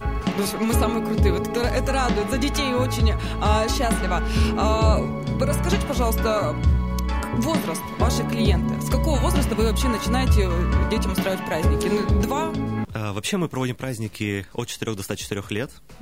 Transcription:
Already playing: E3 A3 B3 C#4 E5 G#5 C#6
0.05 A1
0.27 snare, closed hi-hat
0.72 E3 A3 B3 C#4 G#4, kick, closed hi-hat
1.16 A1 E3 A3 B3 C#4 G#4, kick, closed hi-hat
1.63 A1, muted clean electric guitar stroke, closed hi-hat
1.86 A3 C#4 G#4
2.09 snare, closed hi-hat
2.32 A1
2.54 A3 C#4 F#4, closed hi-hat
2.78 A1
3.00 kick, closed hi-hat
3.23 snare
3.45 A3 C#4 G#4 C#5, kick, closed hi-hat
3.69 A1 E5, closed hi-hat
3.90 F#5, snare, closed hi-hat
4.35 E3 A3 B3 C#4 F#4 G#4 G#5, kick, closed hi-hat
4.60 C#2
4.80 B1 D3 A3 B3 F#4 C#5 B5, kick, closed hi-hat
5.26 B1, muted clean electric guitar stroke, closed hi-hat
5.50 C#4 D4 E4
5.72 snare, closed hi-hat
5.96 B1
6.18 C#4 D4 F#4, closed hi-hat
6.42 B1
6.63 kick, closed hi-hat
7.08 C#4 D4 A4, closed hi-hat
7.33 B1
7.54 snare, closed hi-hat
7.99 D3 A3 B3 C#4 D4 E4 F#4 C#5, kick, closed hi-hat
8.44 B1 D3 A3 B3 F#4, kick, closed hi-hat
8.90 B1, muted clean electric guitar stroke, closed hi-hat
9.14 C#4 D4 A4
9.36 snare, closed hi-hat
9.60 B1
9.81 C#4 D4 A4 C#5, closed hi-hat
10.05 B1
10.27 E5, kick, closed hi-hat
10.50 D5, snare
10.72 C#4 D4 A4 F#5, kick, closed hi-hat
10.96 B1 E5
11.18 F#5, snare, closed hi-hat
11.41 A5
11.62 E3 A3 B3 C#4 G#4 E5 G#5, kick, closed hi-hat
12.08 A1 E3 A3 B3 C#4 G#4, kick, closed hi-hat
12.53 A1, muted clean electric guitar stroke, closed hi-hat
12.77 A3 C#4 G#4

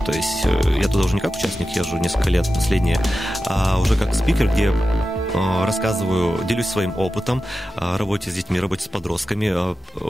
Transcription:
Already playing: A3 E4 G4 E5 A5
0.13 closed hi-hat, shaker
0.23 closed hi-hat
0.43 A1, closed hi-hat
0.63 A1, kick, closed hi-hat
0.73 G5
0.83 A1, shaker
0.93 closed hi-hat
1.03 closed hi-hat
1.34 closed hi-hat
1.43 snare, closed hi-hat
1.74 closed hi-hat, shaker
1.84 closed hi-hat
2.04 closed hi-hat
2.14 A1
2.24 C2, kick, closed hi-hat
2.34 A1
2.44 shaker
2.54 A1, closed hi-hat
2.64 closed hi-hat
2.95 A1, closed hi-hat
3.04 snare, closed hi-hat
3.35 closed hi-hat, shaker
3.45 closed hi-hat
3.55 A1
3.65 closed hi-hat
3.85 A1 A3 E4 A4 E5, kick, snare, open hi-hat
3.91 E5
3.97 A5

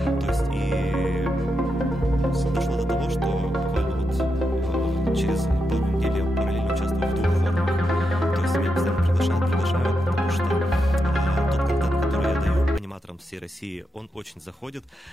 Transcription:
Already playing: C#2 C#3 F3 G#3 F4
0.07 C#4 F4 G#4 C#5
0.18 C#5
0.28 A#1 F3 A#3 F4 A#4 C#5 F5
0.39 A#4
0.50 A#4
0.61 A#4
0.72 F4 A#4 C#5 F5
0.83 A#4
0.94 C#4 F4 A#4 C#5
1.04 A#4
1.15 A#4
1.26 C#4 F4 A#4 C#5
1.37 A#4
1.48 A#4
1.59 C4 C#4 F4 C5
1.70 A#4
1.81 C4 C#4 F4 C5
1.91 A#4
2.02 A#1 A#4
2.13 A#4
2.24 C4 C#4 F4 C5
2.35 A#4
2.46 A#4
2.57 F4 A#4 C#5 F5
2.68 A#4
2.79 A#4
2.89 F4 A#4 C#5 F5
3.00 A#4
3.11 A#4
3.22 G4 A#4 C#5 G5
3.33 A#4
3.44 A#4
3.55 F4 A#4 C#5 F5
3.65 A#4
3.76 C2 C3 E3 G3 E4 G4 C5 E5
3.87 G4
3.98 G4
4.09 G4
4.20 E4 G4 C5 E5
4.30 G4
4.41 C4 E4 G4 C5
4.52 G4
4.63 G4
4.74 C4 E4 G4 C5
4.85 G4
4.96 G4
5.07 A#3 E4 G4 A#4
5.18 G4
5.28 A#3 E4 G4 A#4
5.39 G4
5.50 C2 G4
5.61 G4
5.72 A#3 E4 G4 A#4
5.83 G4
5.94 G4
6.04 E4 G4 C5 E5
6.15 G4
6.26 G4
6.37 E4 G4 C5 E5
6.48 G4
6.59 G4
6.70 E4 G4 C5 E5
6.81 G4
6.91 G4
7.02 G4 C5 E5 G5
7.13 G4
7.24 F2 F3 G#3 F4 G4 G#4 C5 G5
7.35 C5
7.46 G#3 C5
7.57 F3 C5
7.67 C4 G4 G#4 C5 G5
7.78 F3 C5
7.89 E4 F4 G#4 C5 E5
8.00 F3 C5
8.11 G#3 C5
8.22 E4 G#4 C5 E5
8.33 F3 C5
8.44 C4 C5
8.54 F3 C#4 G4 G#4 C#5
8.65 F4 C5
8.76 F3 C4 G4 G#4 C5
8.87 G#3 C5
8.98 F2 F3 C5
9.09 C5
9.20 G#3 C4 G4 G#4 C5
9.31 F3 C5
9.41 C4 C5
9.52 F3 G4 G#4 C5 G5
9.63 F4 C5
9.74 F3 C5
9.85 G#3 G4 G#4 C5 G5
9.96 C5
10.07 F3 C5
10.18 C4 G#4 C5 F5 G#5
10.28 F3 C5
10.39 F4 C5
10.50 F3 G4 G#4 C5 G5
10.61 G#3 C5
10.72 C#2 C#3 F3 G#4 C#5 F5 G#5
10.83 C#5
10.94 C#4 C#5
11.04 F3 C#5
11.15 F4 G#4 C#5 F5 G#5
11.26 F3 C#5
11.37 G#3 F4 G#4 C#5 F5
11.48 F3 C#5
11.59 C#4 C#5
11.70 F4 G#4 C#5 F5
11.81 F3 C#5
11.91 F4 C#5
12.02 F3 E4 G#4 C#5 E5
12.13 G#3 C#5
12.24 F3 E4 G#4 C#5 E5
12.35 C#4 C#5
12.46 C#2 F3 C#5
12.57 C#5
12.68 C#4 E4 G#4 C#5 E5

